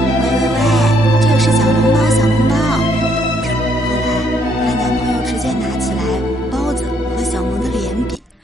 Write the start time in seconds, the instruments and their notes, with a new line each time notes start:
Already playing: double bass section C2, cello section C3, viola section B3 E4, violin section E5
0.08 violin section G5
0.55 double bass section A1, cello section A2, viola section C4, violin section D5 A5
1.04 violin section C5
2.00 violin section B5
2.50 violin section E5 C6
2.97 violin section E6
3.43 double bass section B1, cello section B2, viola section B3 D#4, violin section D#5 B5
4.44 violin section F#5 A5
5.20 violin section G5
5.45 double bass section C2, cello section C3, viola section A3 E4, violin section E5 F#5
5.99 violin section A4
6.51 double bass section B1, cello section B2, viola section G3, violin section B4 F#5
7.55 violin section F#5
7.62 violin section E5